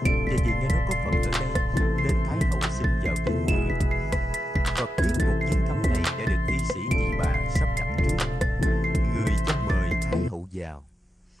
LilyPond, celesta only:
\new Staff \with { instrumentName = "Celesta" } { \time 4/4 \key a \minor \tempo 4 = 140 d''''8 b'''8 c''''8 b'''8 c''''8 c''''4 a'''8 | a'''8 c''''4 b'''4 a'''8 c''''8 r8 | e''''8 b'''8 c''''8 b'''8 b'''8 b'''4 gis'''8 | a'''8 c''''4 b'''4 a'''8 c''''8 r8 |
d''''8 b'''8 c''''8 b'''8 c''''8 c''''4 a'''8 | a'''8 c''''4 b'''4 a'''8 c''''8 r8 | }